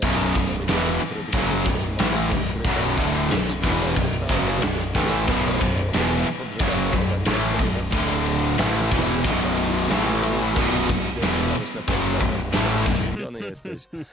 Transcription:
<<
  \new Staff \with { instrumentName = "Distorted electric guitar" } { \clef bass \time 4/4 \key b \minor \tempo 4 = 91 <b,, fis, b,>8 <b,, fis,>8 <e, b, e>8 r8 <fis, cis fis>8 <b,, fis,>8 <a, e a>8 <b,, fis,>8 | <b,, fis, b,>8 <d, a, d>8 <b,, fis,>8 <e, b, e>8 <b,, fis,>8 <fis, cis fis>8 <b,, fis,>8 <a, e a>8 | <b,, fis, b,>8 <b,, fis,>8 <e, b, e>8 r8 <fis, cis fis>8 <b,, fis,>8 <a, e a>8 <b,, fis,>8 | <d, a, d>4 <a, e a>8 <e, b, e>8 <b,, fis, b,>4 <a, e a>4 |
<b,, fis, b,>8 <b,, fis,>8 <e, b, e>8 r8 <fis, cis fis>8 <b,, fis,>8 <a, e a>8 <b,, fis,>8 | }
  \new Staff \with { instrumentName = "Distorted electric guitar" } { \clef bass \time 4/4 \key b \minor <b,, fis, b,>8 <b,, fis,>8 <e, b, e>8 r8 <fis, cis fis>8 <b,, fis,>8 <a, e a>8 <b,, fis,>8 | <b,, fis, b,>8 <d, a, d>8 <b,, fis,>8 <e, b, e>8 <b,, fis,>8 <fis, cis fis>8 <b,, fis,>8 <a, e a>8 | <b,, fis, b,>8 <b,, fis,>8 <e, b, e>8 r8 <fis, cis fis>8 <b,, fis,>8 <a, e a>8 <b,, fis,>8 | <d, a, d>4 <a, e a>8 <e, b, e>8 <b,, fis, b,>4 <a, e a>4 |
<b,, fis, b,>8 <b,, fis,>8 <e, b, e>8 r8 <fis, cis fis>8 <b,, fis,>8 <a, e a>8 <b,, fis,>8 | }
  \new Staff \with { instrumentName = "Overdriven electric guitar" } { \clef bass \time 4/4 \key b \minor <b,, fis, b,>8 <b,, fis,>8 <e, b, e>8 r8 <fis, cis fis>8 <b,, fis,>8 <a, e a>8 <b,, fis,>8 | <b,, fis, b,>8 <d, a, d>8 <b,, fis,>8 <e, b, e>8 <b,, fis,>8 <fis, cis fis>8 <b,, fis,>8 <a, e a>8 | <b,, fis, b,>8 <b,, fis,>8 <e, b, e>8 r8 <fis, cis fis>8 <b,, fis,>8 <a, e a>8 <b,, fis,>8 | <d, a, d>4 <a, e a>8 <e, b, e>8 <b,, fis, b,>4 <a, e a>4 |
<b,, fis, b,>8 <b,, fis,>8 <e, b, e>8 r8 <fis, cis fis>8 <b,, fis,>8 <a, e a>8 <b,, fis,>8 | }
  \new Staff \with { instrumentName = "Picked electric bass" } { \clef bass \time 4/4 \key b \minor b,,,8 b,,,8 e,,8 r8 fis,,8 b,,,8 a,,8 b,,,8 | b,,,8 d,,8 b,,,8 e,,8 b,,,8 fis,,8 b,,,8 a,,8 | b,,,8 b,,,8 e,,8 r8 fis,,8 b,,,8 a,,8 b,,,8 | d,,4 a,,8 e,,8 b,,,4 a,,4 |
b,,,8 b,,,8 e,,8 r8 fis,,8 b,,,8 a,,8 b,,,8 | }
  \new DrumStaff \with { instrumentName = "Drums" } \drummode { \time 4/4 <bd cymr>8 <bd cymr>8 <cymr sn>8 cymr8 <bd cymr>8 <bd cymr>8 <cymr sn>8 <bd cymr>8 | <bd cymr>8 <bd cymr>8 <cymr sn>8 <bd cymr>8 <bd cymr>8 <bd cymr>8 <cymr sn>8 <bd cymr>16 sn16 | <bd cymr>8 <bd cymr>8 <cymr sn>8 cymr8 <bd cymr>8 <bd cymr>8 <cymr sn>8 <bd cymr>8 | <bd cymr>8 cymr8 <cymr sn>8 <bd cymr>8 <bd cymr>8 cymr8 <cymr sn>8 cymr8 |
<cymc bd>8 <bd cymr>8 <cymr sn>8 cymr8 <bd cymr>8 <bd cymr>8 <cymr sn>8 <bd cymr>8 | }
>>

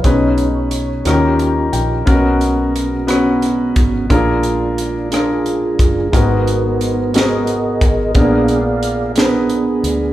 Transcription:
<<
  \new Staff \with { instrumentName = "Grand piano" } { \time 6/8 \key aes \dorian \tempo 4. = 59 << { r2 r8 g''8 | r2. | r2. | r2. |
r2. | } \\ { <cis' dis' gis' b'>4~ <cis' dis' gis' b'>16 r16 <des' ees' ges' g' bes'>4~ <des' ees' ges' g' bes'>16 r16 | <bes ces' des' ges' bes'>4~ <bes ces' des' ges' bes'>16 r16 <ces' des' ges' ces''>4~ <ces' des' ges' ces''>16 r16 | <d' f' aes' bes'>4~ <d' f' aes' bes'>16 r16 <d' f' aes' bes'>4~ <d' f' aes' bes'>16 r16 | <bes ces' ges' aes' bes'>4~ <bes ces' ges' aes' bes'>16 r16 <ces' ges' aes' bes'>4~ <ces' ges' aes' bes'>16 r16 |
<ces' d' aes' bes'>4~ <ces' d' aes' bes'>16 r16 <ces' d' aes' bes' ces''>4~ <ces' d' aes' bes' ces''>16 r16 | } >> }
  \new Staff \with { instrumentName = "Grand piano" } { \clef bass \time 6/8 \key aes \dorian b,4. ees4. | ces4. r4. | bes,4. r4. | aes,4. r4. |
bes,4. r4. | }
  \new Staff \with { instrumentName = "Tonewheel organ" } { \time 6/8 \key aes \dorian << { cis''2 r4 | r2. | r4. <d' f' aes'>4. | <ees' ges' ces''>4. <ges' aes' ees''>4. |
<aes' d'' f''>4. <ces' d' aes'>4. | } \\ { <gis cis' dis'>8 r4 <des' f' g'>4. | <aes ces' des' ges'>2. | <aes d' f'>2. | <ces' bes'>4. <aes ces'>8 r4 |
<aes ces' d'>8 r2 r8 | } >> }
  \new Staff \with { instrumentName = "Fingered electric bass" } { \clef bass \time 6/8 \key aes \dorian b,,4. ees,4 bes,,8 | ces,2~ ces,8 aes,,8 | bes,,2~ bes,,8 ges,,8 | aes,,2~ aes,,8 aes,,8 |
bes,,2~ bes,,8 d,8 | }
  \new DrumStaff \with { instrumentName = "Drums" } \drummode { \time 6/8 <hh bd>8 hh8 hh8 <hh ss>8 hh8 hh8 | <hh bd>8 hh8 hh8 <hh ss>8 <hh ss>8 <hh bd>8 | <hh bd>8 hh8 hh8 <hh ss>8 hh8 <hh bd>8 | <hh bd>8 hh8 hh8 <hh sn>8 hh8 <hh bd>8 |
<hh bd>8 hh8 hh8 <hh sn>8 hh8 hh8 | }
>>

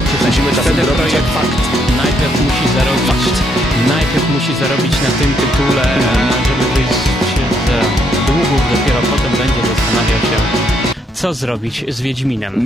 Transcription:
<<
  \new Staff \with { instrumentName = "Overdriven electric guitar" } { \time 4/4 \key a \lydian \tempo 4 = 198 <gis gis'>8. <b b'>8. <cis' cis''>8 <e' e''>8. <cis' cis''>8. <dis' dis''>8~ | <dis' dis''>8. <cis' cis''>8. <b b'>8 <gis gis'>4. r8 | <fis fis'>8. <a a'>8. <b b'>8 <dis' dis''>8 <dis' dis''>8 <cis' cis''>8. <dis' dis''>16 | <e' e''>2. r4 |
r4. <dis' dis''>8 <cis' cis''>4. <cis' cis''>8 | <b b'>8 <a a'>2 r4. | r4. <b b'>8 <cis' cis''>4 <gis' gis''>4 | <fis' fis''>8 <fis' fis''>8 <e' e''>4 <cis' cis''>8 <cis' cis''>4 r8 |
r4. <dis' dis''>8 <cis' cis''>4. <cis' cis''>8 | }
  \new Staff \with { instrumentName = "Distorted electric guitar" } { \time 4/4 \key a \lydian <e gis b e'>2 <e gis b e'>2 | <e gis b e'>2 <e gis b e'>2 | <b, dis fis b dis'>2 <b, dis fis b dis'>4. <a, e a cis' e'>8~ | <a, e a cis' e'>4. <a, e a cis' e'>2 r8 |
r1 | r1 | r1 | r1 |
<a, e a cis' e'>2.~ <a, e a cis' e'>8 <b, fis b dis'>8 | }
  \new Staff \with { instrumentName = "Distorted electric guitar" } { \clef bass \time 4/4 \key a \lydian <e, b, e>8 <e, b,>8 <e, b, e>8 <e, b,>8 <e, b,>8 <e, b,>8 <e, b, e>8 <e, b,>8 | <e, b, e>8 <e, b,>8 <e, b, e>8 <e, b,>8 <e, b,>8 <e, b,>8 <e, b, e>8 <e, b,>8 | <b, fis b>8 <b, fis>8 <b, fis b>8 <b, fis>8 <b, fis>8 <b, fis>8 <b, fis b>8 <a, e a>8 | <a, e a>8 <a, e>8 <a, e a>8 <a, e>8 <a, e>8 <a, e>8 <a, e a>8 <a, e>8 |
<a, e a>8 <a, e a>8 <a, e a>8 <a, e a>8 <a, e a>8 <a, e a>8 <a, e a>8 <b, fis b>8 | <b, fis b>8 <b, fis b>8 <b, fis b>8 <b, fis b>8 <b, fis b>8 <b, fis b>8 <b, fis b>8 <b, fis b>8 | <fis, cis fis>8 <fis, cis fis>8 <fis, cis fis>8 <fis, cis fis>8 <fis, cis fis>8 <fis, cis fis>8 <fis, cis fis>8 <fis, cis fis>8 | <cis gis cis'>8 <cis gis cis'>8 <cis gis cis'>8 <cis gis cis'>8 <cis gis cis'>8 <cis gis cis'>8 <cis gis cis'>8 <cis gis cis'>8 |
<a, e a>8 <a, e a>8 <a, e a>8 <a, e a>8 <a, e a>8 <a, e a>8 <a, e a>8 <b, fis b>8 | }
  \new Staff \with { instrumentName = "Picked electric bass" } { \clef bass \time 4/4 \key a \lydian e,,8 e,,8 e,,8 e,,8 e,8 e,,8 e,,8 e,,8 | e,,8 e,,8 e,,8 e,,8 e,8 e,,8 e,,8 e,,8 | b,,8 b,,8 b,,8 b,,8 b,8 b,,8 b,,8 a,,8 | a,,8 a,,8 a,,8 a,,8 r2 |
a,,8 a,,8 a,,8 cis,8 a,,8 a,,8 fis,8 b,,8 | b,,8 b,,8 b,,8 b,,8 b,,8 b,,8 b,,8 fis,8 | fis,,8 fis,,8 fis,,8 a,,8 fis,,8 fis,,8 e,8 fis,,8 | cis,8 cis,8 cis,8 cis,8 cis,8 cis,8 cis,8 b,,8 |
a,,8 a,,8 a,,8 cis,8 a,,8 a,,8 ais,,8 b,,8 | }
  \new DrumStaff \with { instrumentName = "Drums" } \drummode { \time 4/4 <cymc bd>8 sn8 <hho bd>8 sn8 <hho bd>8 sn16 bd16 <hho bd>8 sn16 bd16 | <hho bd>8 sn8 <hho bd>8 sn8 <hho bd>8 sn16 bd16 <hho bd>8 sn16 bd16 | <hho bd>8 sn8 <hho bd>8 sn8 <hho bd>8 sn16 bd16 <hho bd>8 sn16 bd16 | <hho bd>8 sn8 <hho bd>8 sn8 r4 sn8 sn8 |
<cymc bd>8 sn8 <bd cymr>8 sn8 <bd cymr>8 sn8 <bd cymr>8 sn8 | <bd cymr>8 sn8 <bd cymr>8 sn8 <bd cymr>8 sn8 <bd cymr>8 sn8 | <bd cymr>8 sn8 <bd cymr>8 sn8 <bd cymr>8 sn8 <bd cymr>8 sn8 | <bd cymr>8 sn8 <bd cymr>8 sn8 <bd cymr>8 sn8 <bd cymr>8 sn8 |
<cymc bd>8 sn8 <bd cymr>8 sn8 <bd cymr>8 sn8 <bd cymr>8 sn8 | }
>>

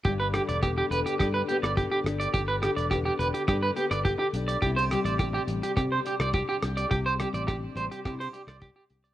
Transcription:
<<
  \new Staff \with { instrumentName = "Clean electric guitar" } { \time 4/4 \key g \major \tempo 4 = 105 g'16 b'16 g'16 d''16 g'16 g'16 b'16 g'16 g'16 b'16 g'16 d''16 g'16 g'16 r16 d''16 | g'16 b'16 g'16 d''16 g'16 g'16 b'16 g'16 g'16 b'16 g'16 d''16 g'16 g'16 r16 d''16 | g'16 c''16 g'16 d''16 g'16 g'16 r16 g'16 g'16 c''16 g'16 d''16 g'16 g'16 r16 d''16 | g'16 c''16 g'16 d''16 g'16 r16 c''16 g'16 g'16 c''16 g'16 d''16 g'16 g'16 r16 d''16 | }
  \new Staff \with { instrumentName = "Steel-string acoustic guitar" } { \time 4/4 \key g \major << { g'4 b4 d'8 b8 g'8 d'8 | g'4 b4 d'8 b8 g'8 d'8 | e'16 g'8. d'4 g'8 d'8 g'8 g'8 | g'4 d'4 e'16 g'16 d'8 g'8 r8 | } \\ { g,8 d4 d2~ d8~ | d8 d4 d2~ d8 | c8 g4 g2~ g8 | c8 g4 g2~ g8 | } >> }
  \new Staff \with { instrumentName = "Fingered electric bass" } { \clef bass \time 4/4 \key g \major g,,8. e,,8. e,,16 r16 g,8 r16 g,,8 r16 g,,8 | g,,8. e,,8. e,,16 r16 g,8 r16 g,,8 r16 b,,8 | c,8. a,,8. a,,16 r16 c8 r16 c,8 r16 c,8 | c,8. a,,8. a,,16 r16 c8 r16 c,8 r16 c,8 | }
  \new DrumStaff \with { instrumentName = "Drums" } \drummode { \time 4/4 <hh bd>8 <hh ss>16 hh16 <hh bd ss>8 hh16 hh16 <hh bd ss>8 hh16 <hh ss>16 <hh bd>8 <hh ss>16 hh16 | <hh bd>8 <hh ss>16 hh16 <hh bd ss>8 hh16 hh16 <hh bd ss>8 hh16 <hh ss>16 <hh bd>8 hh16 hh16 | <hh bd>8 <hh ss>16 hh16 <hh bd ss>8 hh16 hh16 <hh bd ss>8 hh16 <hh ss>16 <hh bd>8 <hh ss>16 hh16 | <hh bd>8 <hh ss>16 hh16 <hh bd ss>8 hh16 hh16 <hh bd ss>8 hh16 <hh ss>16 <hh bd>8 hh16 hh16 | }
>>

